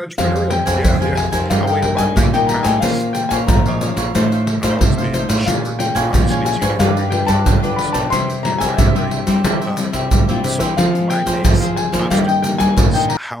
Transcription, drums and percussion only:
0.18 pandeiro medium
0.18 shaker medium
0.18 surdo soft
0.36 pandeiro soft
0.36 shaker soft
0.51 pandeiro medium
0.67 pandeiro medium
0.67 shaker medium
0.67 surdo soft
0.84 pandeiro medium
0.84 shaker medium
0.84 surdo medium
1.02 pandeiro soft
1.02 shaker soft
1.17 pandeiro medium
1.33 pandeiro medium
1.33 shaker medium
1.33 surdo soft
1.51 pandeiro medium
1.51 shaker medium
1.51 surdo medium
1.67 pandeiro soft
1.67 shaker soft
1.82 pandeiro medium
1.82 surdo soft
1.98 pandeiro medium
1.98 shaker medium
1.98 surdo soft
2.17 pandeiro medium
2.17 shaker medium
2.17 surdo medium
2.34 pandeiro soft
2.34 shaker soft
2.49 pandeiro medium
2.49 shaker medium
2.64 pandeiro medium
2.64 shaker medium
2.64 surdo soft
2.82 pandeiro medium
2.82 shaker medium
2.82 surdo medium
3.00 pandeiro soft
3.00 shaker soft
3.15 pandeiro medium
3.15 shaker medium
3.31 pandeiro medium
3.31 shaker medium
3.31 surdo soft
3.48 pandeiro medium
3.48 shaker medium
3.48 surdo loud
3.66 pandeiro soft
3.66 shaker soft
3.81 pandeiro soft
3.81 shaker medium
3.97 pandeiro medium
3.97 shaker medium
3.97 surdo soft
4.15 pandeiro medium
4.15 shaker medium
4.15 surdo medium
4.32 pandeiro soft
4.32 shaker soft
4.47 pandeiro medium
4.63 pandeiro medium
4.63 shaker medium
4.63 surdo soft
4.81 pandeiro medium
4.81 shaker medium
4.81 surdo medium
4.98 pandeiro soft
4.98 shaker soft
5.14 pandeiro medium
5.14 shaker medium
5.29 pandeiro medium
5.29 shaker medium
5.29 surdo soft
5.47 pandeiro medium
5.47 shaker medium
5.47 surdo medium
5.65 pandeiro soft
5.65 shaker soft
5.80 pandeiro medium
5.80 shaker medium
5.96 pandeiro medium
5.96 shaker medium
5.96 surdo soft
6.14 pandeiro medium
6.14 shaker medium
6.14 surdo medium
6.31 pandeiro soft
6.31 shaker soft
6.46 pandeiro medium
6.46 shaker medium
6.62 pandeiro medium
6.62 shaker medium
6.62 surdo soft
6.80 pandeiro medium
6.80 shaker medium
6.80 surdo medium
6.97 pandeiro soft
6.97 shaker soft
7.12 pandeiro medium
7.28 pandeiro medium
7.28 shaker medium
7.28 surdo soft
7.46 pandeiro medium
7.46 shaker medium
7.46 surdo medium
7.64 pandeiro soft
7.64 shaker soft
7.79 pandeiro medium
7.94 pandeiro medium
7.94 shaker medium
7.94 surdo soft
8.12 pandeiro medium
8.12 shaker medium
8.12 surdo medium
8.30 pandeiro soft
8.30 shaker soft
8.45 pandeiro medium
8.61 pandeiro medium
8.61 shaker medium
8.61 surdo soft
8.78 pandeiro medium
8.78 shaker medium
8.78 surdo medium
8.96 pandeiro soft
8.96 shaker soft
9.11 pandeiro soft
9.27 pandeiro medium
9.27 shaker medium
9.27 surdo soft
9.44 pandeiro medium
9.44 shaker medium
9.44 surdo medium
9.62 pandeiro soft
9.62 shaker soft
9.77 pandeiro medium
9.77 shaker medium
9.93 pandeiro medium
9.93 shaker medium
9.93 surdo soft
10.11 pandeiro medium
10.11 shaker medium
10.11 surdo medium
10.29 pandeiro soft
10.29 shaker soft
10.44 pandeiro medium
10.44 shaker medium
10.60 pandeiro medium
10.60 shaker medium
10.60 surdo soft
10.78 pandeiro medium
10.78 shaker medium
10.78 surdo soft
10.95 pandeiro soft
10.95 shaker soft
11.10 pandeiro medium
11.10 shaker medium
11.27 pandeiro medium
11.27 shaker medium
11.27 surdo soft
11.45 pandeiro medium
11.45 shaker medium
11.45 surdo loud
11.62 pandeiro soft
11.62 shaker soft
11.77 pandeiro medium
11.94 pandeiro medium
11.94 shaker medium
11.94 surdo soft
12.11 pandeiro medium
12.11 shaker medium
12.11 surdo medium
12.29 pandeiro soft
12.29 shaker soft
12.44 pandeiro medium
12.44 shaker medium
12.60 pandeiro medium
12.60 shaker medium
12.60 surdo soft
12.77 pandeiro medium
12.77 shaker medium
12.77 surdo medium
12.95 pandeiro soft
12.95 shaker soft
13.10 pandeiro medium

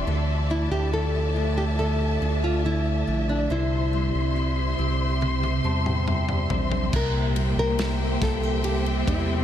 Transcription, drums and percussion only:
5.22 high tom soft
5.43 high tom soft
5.86 mid tom soft
6.08 mid tom medium
6.29 mid tom medium
6.50 floor tom medium
6.72 floor tom medium
6.93 kick medium
6.93 crash medium
7.36 ride medium
7.79 snare loud
7.79 ride medium
8.22 kick medium
8.22 snare soft
8.22 ride medium
8.64 ride medium
8.86 ride soft
9.07 kick medium
9.07 ride medium

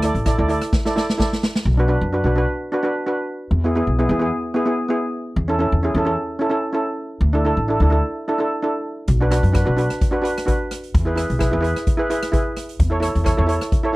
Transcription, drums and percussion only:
0.02 cross-stick loud
0.02 closed hi-hat medium
0.15 closed hi-hat medium
0.26 kick medium
0.26 cross-stick medium
0.26 closed hi-hat medium
0.49 closed hi-hat medium
0.62 cross-stick medium
0.62 closed hi-hat medium
0.73 kick loud
0.73 snare medium
0.86 snare medium
0.97 snare medium
1.09 snare medium
1.19 kick medium
1.19 snare loud
1.33 snare medium
1.43 snare loud
1.55 snare medium
9.08 kick loud
9.08 closed hi-hat medium
9.32 cross-stick loud
9.32 closed hi-hat loud
9.44 closed hi-hat medium
9.55 kick loud
9.55 cross-stick loud
9.55 closed hi-hat medium
9.78 closed hi-hat medium
9.90 cross-stick medium
9.90 closed hi-hat medium
10.01 kick loud
10.01 closed hi-hat medium
10.25 closed hi-hat medium
10.38 cross-stick loud
10.38 closed hi-hat medium
10.48 kick medium
10.48 closed hi-hat medium
10.71 cross-stick medium
10.71 closed hi-hat medium
10.84 closed hi-hat medium
10.95 kick loud
10.95 closed hi-hat medium
11.18 cross-stick medium
11.18 closed hi-hat medium
11.30 closed hi-hat medium
11.40 kick loud
11.40 cross-stick loud
11.40 closed hi-hat medium
11.64 closed hi-hat medium
11.76 cross-stick medium
11.76 closed hi-hat medium
11.87 kick loud
11.87 closed hi-hat medium
12.10 closed hi-hat medium
12.23 cross-stick loud
12.23 closed hi-hat medium
12.33 kick loud
12.33 closed hi-hat medium
12.57 cross-stick medium
12.57 closed hi-hat medium
12.69 closed hi-hat medium
12.80 kick loud
12.80 closed hi-hat medium
13.03 cross-stick loud
13.03 closed hi-hat loud
13.15 closed hi-hat medium
13.26 kick loud
13.26 cross-stick loud
13.26 closed hi-hat medium
13.49 closed hi-hat loud
13.61 cross-stick medium
13.61 closed hi-hat medium
13.72 kick loud
13.72 closed hi-hat medium

